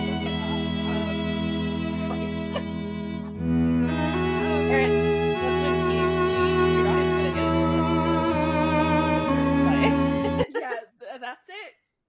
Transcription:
0.00 3.18 E2 soft
0.00 0.24 G#3 soft
0.00 0.23 E4 soft
0.00 0.27 F#5 medium
0.25 3.13 G#3 soft
0.25 3.13 E4 soft
0.25 2.35 E5 soft
3.38 4.27 E2 soft
3.38 3.89 B3 soft
3.88 4.15 D#4 medium
3.88 4.87 E5 soft
3.88 4.88 G#5 soft
4.14 4.40 F#4 medium
4.39 5.28 E2 soft
4.39 5.39 G#4 medium
4.90 5.86 E5 soft
4.90 5.86 G#5 soft
5.39 6.25 E2 soft
5.39 7.31 F#4 medium
5.87 6.83 E5 soft
5.87 6.84 G#5 soft
6.37 7.23 E2 soft
6.85 7.34 E5 soft
6.85 7.34 G#5 soft
7.35 8.20 E2 medium
7.35 8.32 E4 medium
7.35 7.82 C#5 soft
7.35 7.82 A5 soft
7.83 8.77 C#5 soft
7.83 8.77 A5 soft
8.31 9.16 E2 soft
8.31 9.29 D#4 medium
8.80 9.74 C#5 soft
8.80 9.74 A5 soft
9.27 10.12 E2 soft
9.27 10.44 C#4 medium
9.76 10.44 C#5 soft
9.76 10.44 A5 soft
10.24 10.44 E2 soft

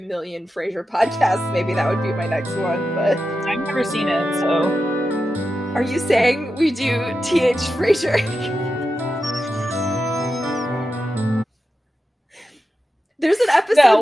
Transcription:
1.01 2.47 A2 medium
1.01 2.42 C4 medium
1.01 1.69 E4 loud
1.01 1.69 E5 loud
1.01 tambourine medium
1.73 1.99 D4 medium
1.73 1.97 D5 loud
1.73 tambourine soft
1.98 2.45 C4 medium
1.98 2.45 C5 medium
2.22 tambourine medium
2.45 3.90 E3 medium
2.45 3.16 G3 medium
2.45 3.16 B3 loud
2.45 3.16 B4 loud
2.45 tambourine medium
3.17 3.91 G3 medium
3.17 3.89 G3 medium
3.17 3.89 G4 loud
3.17 tambourine medium
3.66 tambourine soft
3.89 5.37 D3 loud
3.89 5.33 F#3 medium
3.89 4.63 D4 loud
3.89 4.64 D5 loud
3.89 tambourine medium
4.61 5.09 B3 medium
4.61 5.12 B4 loud
4.61 tambourine medium
5.10 5.34 A3 medium
5.10 5.37 A4 medium
5.10 tambourine medium
5.35 6.61 G2 medium
5.35 6.54 G3 medium
5.35 6.54 B3 medium
5.35 6.57 B4 medium
5.35 tambourine medium
6.08 tambourine soft
6.57 tambourine medium
6.79 7.04 A2 medium
6.79 8.22 C4 medium
6.79 7.49 E4 loud
6.79 7.49 E5 loud
6.79 tambourine medium
7.05 7.29 G2 medium
7.30 7.38 F#2 medium
7.53 7.78 E2 medium
7.53 7.76 D4 medium
7.53 7.80 D5 medium
7.53 tambourine medium
7.77 7.87 G2 medium
7.77 8.25 C4 medium
7.77 8.29 C5 medium
8.02 8.29 A2 medium
8.02 tambourine soft
8.26 8.51 B2 medium
8.26 9.68 D4 medium
8.26 8.97 F#4 loud
8.26 8.99 F#5 loud
8.26 tambourine medium
8.52 8.77 C3 medium
8.76 8.99 D3 medium
8.98 9.23 C3 medium
8.98 9.21 E4 medium
8.98 9.22 E5 loud
8.98 tambourine medium
9.22 9.47 B2 medium
9.22 9.69 D4 medium
9.22 9.70 D5 loud
9.47 9.70 A2 medium
9.47 tambourine medium
9.71 9.97 G2 medium
9.71 11.13 B3 medium
9.71 10.42 E4 loud
9.71 10.44 E5 loud
9.71 tambourine medium
9.95 10.18 B2 medium
10.19 10.43 C3 medium
10.43 10.67 D3 medium
10.43 10.91 D4 medium
10.43 10.91 D5 loud
10.43 tambourine medium
10.68 10.91 C3 medium
10.92 11.17 B2 medium
10.92 11.15 B3 medium
10.92 11.15 B4 medium
10.92 tambourine soft
11.16 11.43 A2 medium
11.16 11.45 A3 medium
11.16 11.45 C4 medium
11.16 11.45 A4 medium
11.16 tambourine medium
11.41 11.45 C3 medium

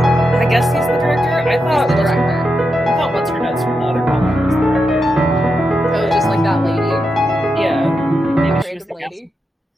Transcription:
0.00 0.70 E1 medium
0.00 0.71 E2 medium
0.00 0.12 B2 medium
0.00 0.33 B4 medium
0.00 0.18 E5 medium
0.00 0.26 G#5 medium
0.18 0.40 E5 medium
0.33 0.55 B4 medium
0.46 0.68 B2 medium
0.60 0.83 G#5 medium
0.74 0.97 B2 medium
0.74 0.97 E5 medium
0.89 1.12 B4 medium
1.03 1.26 B2 medium
1.17 1.40 G#5 medium
1.31 1.55 E5 medium
1.46 1.69 B4 medium
1.60 1.84 B2 medium
1.75 1.89 G#5 medium
1.89 4.04 E2 medium
2.03 2.25 B2 medium
2.17 2.39 B3 medium
2.31 2.53 E4 medium
2.45 2.67 G#4 medium
2.59 2.81 B4 medium
2.73 2.94 E5 medium
2.86 3.08 G#5 medium
3.00 3.21 E5 medium
3.14 3.35 G#4 medium
3.28 3.49 E4 medium
3.40 3.62 B3 medium
3.53 3.75 B2 medium
3.67 3.89 B3 medium
3.81 4.03 B2 soft
3.94 4.08 B3 medium
4.07 5.13 B1 medium
4.21 4.43 F#2 medium
4.36 4.57 C#4 medium
4.49 4.70 D#4 medium
4.62 4.84 A4 medium
4.75 4.97 C#5 medium
4.88 5.11 D#5 medium
5.02 5.16 A5 medium
5.16 6.21 E2 medium
5.30 5.52 B2 soft
5.44 5.65 B3 medium
5.58 5.79 E4 medium
5.71 5.92 G#4 medium
5.84 6.05 B4 medium
5.98 6.19 E5 medium
6.11 6.24 G#5 medium
6.23 8.32 A2 medium
6.37 6.58 E3 medium
6.51 6.72 C#4 medium
6.64 6.85 E4 medium
6.77 6.98 G#4 medium
6.90 7.11 C#5 medium
7.04 7.25 E5 medium
7.16 7.38 G#5 medium
7.29 7.51 E5 medium
7.43 7.65 G#4 medium
7.57 7.78 E4 medium
7.70 7.91 C#4 medium
7.84 8.05 E3 medium
7.97 8.18 C#4 medium
8.10 8.31 E3 medium
8.24 8.37 C#4 medium
8.37 8.62 E2 medium
8.51 8.62 B2 medium

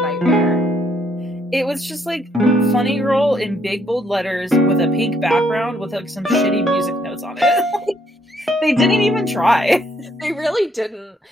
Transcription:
0.00 0.22 C#3 soft
0.00 0.20 F3 soft
0.00 0.24 C4 soft
0.00 0.25 D#4 soft
0.00 0.32 B4 medium
0.21 2.35 F3 soft
0.26 2.37 B3 soft
0.26 2.39 D#4 soft
0.32 2.41 G#4 soft
2.35 4.49 A#2 soft
2.40 4.51 G#3 soft
2.40 4.51 B3 soft
2.46 4.52 D4 soft
4.51 8.77 D#3 soft
4.51 6.29 A#3 soft
4.51 6.30 C#4 soft
4.51 6.32 F#4 soft
5.31 6.25 A#4 medium
6.25 6.32 D5 medium
6.30 8.76 A#3 soft
6.30 8.77 C#4 soft
6.30 8.78 F#4 soft
6.35 6.66 D#5 medium
6.67 7.40 C#5 medium
7.42 8.47 F5 medium
8.48 10.55 D#5 medium
8.76 10.55 C3 soft
8.76 10.55 A#3 soft
8.76 10.55 D#4 soft
8.81 10.55 F#4 soft

